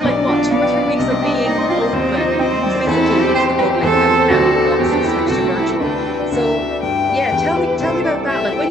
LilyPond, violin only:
\new Staff \with { instrumentName = "Violin" } { \time 2/4 \key c \minor \tempo 4 = 125 d''4 d''4 | ees''2 | c''4 c''4 | \key g \major a'4 g'4 |
c''4 a'4 | g'4 a'4 | b'4 e''4 | g''4. b'8 |
c''8 d''8 e''8 g''8 | }